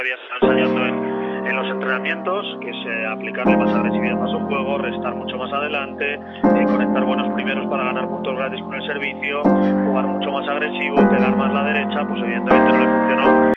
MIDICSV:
0, 0, Header, 1, 2, 480
1, 0, Start_track
1, 0, Key_signature, -3, "minor"
1, 0, Tempo, 759494
1, 266, Time_signature, 4, 2, 24, 8
1, 2185, Tempo, 749064
1, 6505, Tempo, 762389
1, 8607, End_track
2, 0, Start_track
2, 0, Title_t, "Grand piano"
2, 0, Program_c, 0, 0
2, 264, Note_on_c, 0, 58, 43
2, 267, Note_on_c, 0, 67, 39
2, 268, Note_on_c, 0, 36, 42
2, 269, Note_on_c, 0, 48, 41
2, 270, Note_on_c, 0, 63, 38
2, 274, Note_on_c, 0, 72, 49
2, 392, Control_c, 0, 64, 127
2, 2159, Note_off_c, 0, 58, 0
2, 2160, Note_off_c, 0, 67, 0
2, 2161, Note_off_c, 0, 36, 0
2, 2161, Note_off_c, 0, 48, 0
2, 2162, Note_off_c, 0, 63, 0
2, 2164, Note_off_c, 0, 72, 0
2, 2179, Note_on_c, 0, 56, 45
2, 2184, Note_on_c, 0, 29, 45
2, 2185, Note_on_c, 0, 63, 43
2, 2185, Note_on_c, 0, 65, 44
2, 2187, Note_on_c, 0, 41, 46
2, 2192, Note_on_c, 0, 72, 50
2, 2193, Control_c, 0, 64, 0
2, 2306, Control_c, 0, 64, 127
2, 4071, Note_off_c, 0, 56, 0
2, 4074, Note_off_c, 0, 29, 0
2, 4074, Note_off_c, 0, 63, 0
2, 4074, Note_off_c, 0, 65, 0
2, 4075, Note_off_c, 0, 41, 0
2, 4078, Note_off_c, 0, 72, 0
2, 4092, Note_on_c, 0, 56, 48
2, 4095, Note_on_c, 0, 62, 46
2, 4098, Note_on_c, 0, 65, 46
2, 4099, Note_on_c, 0, 29, 47
2, 4100, Note_on_c, 0, 41, 45
2, 4105, Note_on_c, 0, 72, 54
2, 4110, Control_c, 0, 64, 0
2, 4230, Control_c, 0, 64, 127
2, 5990, Note_off_c, 0, 56, 0
2, 5992, Note_off_c, 0, 62, 0
2, 5993, Note_off_c, 0, 65, 0
2, 5994, Note_off_c, 0, 29, 0
2, 5994, Note_off_c, 0, 41, 0
2, 5997, Note_off_c, 0, 72, 0
2, 6021, Note_on_c, 0, 55, 45
2, 6025, Note_on_c, 0, 31, 44
2, 6025, Note_on_c, 0, 43, 43
2, 6026, Note_on_c, 0, 62, 43
2, 6028, Control_c, 0, 64, 0
2, 6028, Note_on_c, 0, 72, 48
2, 6031, Note_on_c, 0, 65, 40
2, 6122, Control_c, 0, 64, 127
2, 6957, Note_off_c, 0, 31, 0
2, 6957, Note_off_c, 0, 43, 0
2, 6962, Note_off_c, 0, 55, 0
2, 6964, Note_off_c, 0, 62, 0
2, 6965, Note_off_c, 0, 72, 0
2, 6966, Note_off_c, 0, 65, 0
2, 6988, Note_on_c, 0, 56, 48
2, 6989, Control_c, 0, 64, 0
2, 6991, Note_on_c, 0, 65, 41
2, 6993, Note_on_c, 0, 67, 42
2, 6994, Note_on_c, 0, 43, 46
2, 6997, Note_on_c, 0, 31, 45
2, 7000, Note_on_c, 0, 71, 51
2, 7110, Control_c, 0, 64, 127
2, 7929, Note_off_c, 0, 43, 0
2, 7930, Note_off_c, 0, 31, 0
2, 7932, Note_off_c, 0, 56, 0
2, 7933, Note_off_c, 0, 65, 0
2, 7934, Note_off_c, 0, 67, 0
2, 7938, Note_off_c, 0, 71, 0
2, 7956, Control_c, 0, 64, 0
2, 7956, Note_on_c, 0, 63, 67
2, 7957, Note_on_c, 0, 36, 51
2, 7957, Note_on_c, 0, 58, 75
2, 7958, Note_on_c, 0, 48, 50
2, 7959, Note_on_c, 0, 67, 65
2, 7961, Note_on_c, 0, 72, 84
2, 8069, Control_c, 0, 64, 127
2, 8393, Note_off_c, 0, 58, 0
2, 8393, Note_off_c, 0, 63, 0
2, 8394, Note_off_c, 0, 67, 0
2, 8395, Note_off_c, 0, 72, 0
2, 8419, Note_on_c, 0, 58, 59
2, 8421, Note_on_c, 0, 63, 51
2, 8427, Note_on_c, 0, 67, 57
2, 8428, Note_on_c, 0, 72, 65
2, 8607, Note_off_c, 0, 36, 0
2, 8607, Note_off_c, 0, 48, 0
2, 8607, Note_off_c, 0, 58, 0
2, 8607, Note_off_c, 0, 63, 0
2, 8607, Note_off_c, 0, 67, 0
2, 8607, Note_off_c, 0, 72, 0
2, 8607, End_track
0, 0, End_of_file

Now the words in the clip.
había estado ensayando en, en los entrenamientos, que es eh, aplicarle más agresividad a su juego, restar mucho más adelante, eh, conectar buenos primeros para ganar puntos gratis con el servicio, jugar mucho más agresivo, pegar más la derecha, pues evidentemente no le funcionó